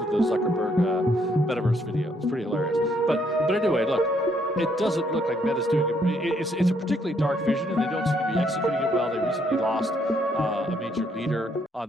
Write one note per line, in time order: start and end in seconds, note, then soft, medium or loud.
0.00 0.21 G#4 loud
0.19 0.31 A#3 medium
0.19 1.94 F#4 loud
0.48 0.68 F#3 medium
0.77 0.97 F#3 medium
1.06 1.26 B2 medium
1.36 1.55 D#3 medium
1.65 1.85 B2 medium
1.94 2.22 D#3 medium
2.23 2.43 B3 medium
2.52 2.72 D#3 medium
2.52 3.12 A#4 loud
2.82 3.01 A#3 medium
3.11 3.30 A#3 medium
3.11 3.70 D#5 loud
3.40 3.59 D#3 medium
3.69 3.89 F#3 medium
3.69 4.58 C#5 loud
3.98 4.18 A#4 loud
4.27 4.55 F#4 medium
4.56 4.68 F#3 medium
4.56 4.87 B4 medium
4.85 4.97 C#4 medium
4.85 6.60 A#4 loud
5.14 5.34 A#3 medium
5.43 5.63 A#3 medium
5.72 5.92 D#3 medium
6.02 6.22 F#3 medium
6.31 6.51 A#4 loud
6.60 6.80 F#3 medium
6.89 7.01 G#3 medium
7.18 7.38 D#3 medium
7.18 7.78 C#5 loud
7.47 7.67 A#3 medium
7.77 7.96 A#3 medium
7.77 8.37 F#5 loud
8.06 8.25 D#3 medium
8.35 8.55 F#3 medium
8.35 9.24 E5 loud
8.64 8.84 A#4 loud
8.93 9.21 F#4 medium
9.22 9.34 F#3 medium
9.22 9.53 D#5 medium
9.51 9.63 C#4 medium
9.51 11.26 C#5 loud
9.81 10.00 A#3 medium
10.10 10.29 A#3 medium
10.39 10.59 D#3 medium
10.68 10.88 F#3 medium
10.97 11.17 A#3 medium
11.26 11.38 D#3 medium
11.55 11.66 F#4 medium